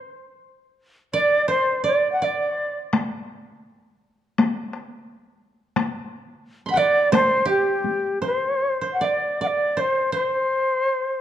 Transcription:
0.00 1.18 C5 medium
1.13 1.83 D5 medium
1.13 1.47 D5 medium
1.48 2.55 C5 medium
1.48 1.82 C5 medium
1.84 2.21 D5 medium
1.84 2.12 D5 medium
2.12 2.26 F#5 medium
2.22 2.55 D5 medium
2.22 2.78 D5 medium
2.55 3.82 C5 medium
2.93 taiko rim medium
2.93 taiko high medium
4.38 taiko rim soft
4.38 taiko high medium
4.73 taiko rim soft
5.76 taiko rim medium
5.76 taiko high medium
6.66 7.18 B5 soft
6.66 7.79 C6 soft
6.71 6.80 F#5 medium
6.71 8.08 G5 soft
6.76 8.37 D5 medium
6.76 7.13 D5 medium
6.76 7.51 F#5 soft
7.12 8.21 C5 medium
7.12 7.46 C5 medium
7.12 taiko rim soft
7.12 taiko high soft
7.45 9.49 G4 medium
7.45 8.19 G4 medium
7.84 taiko high soft
8.22 8.81 C5 medium
8.26 8.92 C5 medium
8.81 9.76 C5 soft
8.93 9.06 F#5 soft
9.01 9.41 D5 medium
9.01 9.42 D5 medium
9.41 11.01 D5 soft
9.41 9.48 F#5 medium
9.47 9.82 D5 medium
9.77 10.12 C5 medium
9.77 10.14 C5 medium
10.12 11.21 C5 medium
10.12 11.20 C5 medium

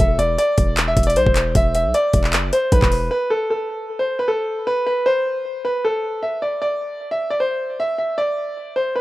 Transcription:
0.00 0.18 E1 loud
0.00 0.17 E5 medium
0.19 0.38 E1 loud
0.19 0.37 D5 medium
0.19 closed hi-hat medium
0.38 0.85 D5 medium
0.38 closed hi-hat medium
0.58 0.95 E1 loud
0.58 kick loud
0.58 closed hi-hat medium
0.77 clap loud
0.77 closed hi-hat medium
0.88 1.06 E5 medium
0.97 1.18 E1 loud
0.97 kick medium
0.97 closed hi-hat medium
1.03 1.15 D5 medium
1.03 closed hi-hat medium
1.10 closed hi-hat medium
1.16 1.26 B1 loud
1.16 1.53 C5 medium
1.16 closed hi-hat medium
1.26 1.54 E1 loud
1.26 kick loud
1.36 clap loud
1.36 closed hi-hat medium
1.55 1.86 E1 loud
1.55 1.73 E5 medium
1.55 kick loud
1.55 closed hi-hat medium
1.75 1.93 E5 medium
1.75 closed hi-hat medium
1.85 1.94 B1 medium
1.94 2.49 D5 medium
1.94 closed hi-hat medium
2.13 2.35 E1 loud
2.13 kick loud
2.13 closed hi-hat medium
2.24 clap medium
2.33 2.52 F#1 loud
2.33 clap loud
2.33 closed hi-hat medium
2.53 2.71 C5 medium
2.53 closed hi-hat medium
2.72 2.82 B1 loud
2.72 3.09 B4 medium
2.72 kick loud
2.72 closed hi-hat medium
2.82 3.10 E1 loud
2.82 kick medium
2.82 clap medium
2.92 open hi-hat medium
3.11 3.29 B4 medium
3.30 3.49 A4 medium
3.50 3.97 A4 medium
3.99 4.17 C5 medium
4.19 4.27 B4 medium
4.28 4.65 A4 medium
4.67 4.85 B4 medium
4.87 5.05 B4 medium
5.06 5.61 C5 medium
5.65 5.83 B4 medium
5.85 6.21 A4 medium
6.23 6.41 E5 medium
6.42 6.60 D5 medium
6.62 7.08 D5 medium
7.11 7.29 E5 medium
7.30 7.39 D5 medium
7.40 7.76 C5 medium
7.80 7.97 E5 medium
7.98 8.16 E5 medium
8.18 8.73 D5 medium
8.76 8.94 C5 medium
8.96 9.01 B4 medium

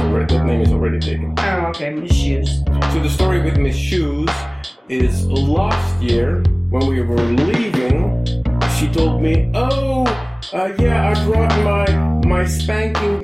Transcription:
0.00 0.25 D#2 medium
0.29 1.70 D#2 loud
0.29 tambourine medium
0.65 kick loud
1.01 tambourine medium
1.38 clap medium
1.74 tambourine medium
2.10 2.63 C#2 medium
2.10 kick loud
2.46 tambourine medium
2.66 3.15 C#2 medium
2.83 clap loud
3.19 4.60 C#2 loud
3.19 tambourine medium
3.56 kick loud
3.92 tambourine medium
4.28 clap loud
4.64 tambourine medium
5.00 5.52 F1 loud
5.00 kick loud
5.36 tambourine medium
5.56 6.05 F1 medium
5.72 clap loud
6.08 7.49 F1 loud
6.08 tambourine medium
6.45 kick loud
6.81 tambourine medium
7.18 snare medium
7.38 snare medium
7.54 snare medium
7.74 snare medium
7.90 8.42 A#1 medium
7.90 kick loud
8.26 tambourine medium
8.45 8.94 A#1 medium
8.62 clap loud
8.98 10.38 A#1 loud
8.98 tambourine medium
9.34 kick loud
9.70 tambourine medium
10.07 clap loud
10.42 tambourine medium
10.79 11.31 D#2 medium
10.79 kick loud
11.15 tambourine medium
11.34 11.83 D#2 medium
11.51 clap loud
11.87 13.21 D#2 loud
11.87 tambourine medium
12.23 kick loud
12.60 tambourine medium
12.96 clap loud

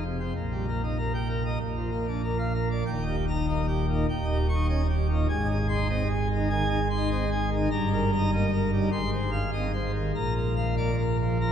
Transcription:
0.00 0.32 F1 medium
0.00 0.32 F2 medium
0.05 0.19 C3 medium
0.20 0.33 C4 medium
0.35 1.57 A#1 medium
0.35 1.57 A#2 medium
0.52 0.65 G3 medium
0.68 0.82 A#3 medium
0.84 0.97 D#4 medium
0.98 1.12 A#4 medium
1.14 1.28 G5 medium
1.29 1.43 A#4 medium
1.45 1.58 D#5 medium
1.61 2.83 A#1 medium
1.61 2.83 A#2 medium
1.76 1.90 F3 medium
1.91 2.06 A#3 medium
2.07 2.22 D4 medium
2.23 2.37 A#4 medium
2.39 2.53 F5 medium
2.54 2.69 A#4 medium
2.71 2.84 D5 medium
2.86 4.05 D#1 medium
2.86 4.05 D#2 medium
2.86 3.05 G5 medium
3.02 3.16 D#4 medium
3.07 3.25 G4 medium
3.28 3.46 A#5 medium
3.32 3.46 D#4 medium
3.48 3.61 A#3 medium
3.48 3.66 D#5 medium
3.68 3.86 G4 medium
3.89 4.06 A#2 medium
3.93 4.06 D#4 medium
4.09 5.26 D#1 medium
4.09 5.26 D#2 medium
4.09 4.27 G5 medium
4.24 4.37 D#4 medium
4.30 4.47 G4 medium
4.49 4.67 C#6 loud
4.54 4.68 D#4 medium
4.69 4.82 C#4 medium
4.69 4.87 D#5 medium
4.89 5.07 G4 medium
5.10 5.27 A#2 medium
5.14 5.27 D#4 medium
5.29 7.68 G#1 medium
5.29 7.68 G#2 medium
5.29 5.47 G#5 medium
5.44 5.58 D#4 medium
5.48 5.67 G#4 medium
5.69 5.87 C6 loud
5.74 5.88 D#4 medium
5.89 6.03 C4 medium
5.89 6.08 D#5 medium
6.10 6.28 G#4 medium
6.29 6.48 D#3 medium
6.35 6.49 D#4 medium
6.50 6.64 D#3 medium
6.50 6.68 G#5 loud
6.65 6.79 D#4 medium
6.70 6.88 G#4 medium
6.90 7.09 C6 medium
6.96 7.10 D#4 medium
7.11 7.24 C4 medium
7.11 7.29 D#5 medium
7.32 7.49 G#4 medium
7.51 7.68 D#3 medium
7.56 7.69 D#4 medium
7.71 8.88 G1 medium
7.71 8.89 G2 medium
7.71 7.89 A#5 loud
7.88 8.01 D#4 medium
7.93 8.10 A#4 medium
8.13 8.30 A#5 medium
8.18 8.31 D#4 medium
8.33 8.46 A#3 medium
8.33 8.51 D#5 medium
8.53 8.70 A#4 medium
8.73 8.90 G3 medium
8.78 8.90 D#4 medium
8.92 10.11 G#1 medium
8.92 10.11 G#2 medium
8.92 9.10 C6 loud
9.12 9.30 C5 medium
9.32 9.50 F5 medium
9.53 9.67 C4 medium
9.53 9.71 D#5 medium
9.73 9.92 C5 medium
9.95 10.12 D#3 medium
10.15 11.51 A#1 medium
10.15 11.51 A#2 medium
10.15 10.34 A#5 medium
10.36 10.54 A#4 medium
10.56 10.75 F5 medium
10.77 10.91 A#3 medium
10.77 10.96 D5 medium
10.99 11.17 A#4 medium
11.20 11.38 F3 medium
11.41 11.51 F3 medium
11.41 11.51 A#5 medium

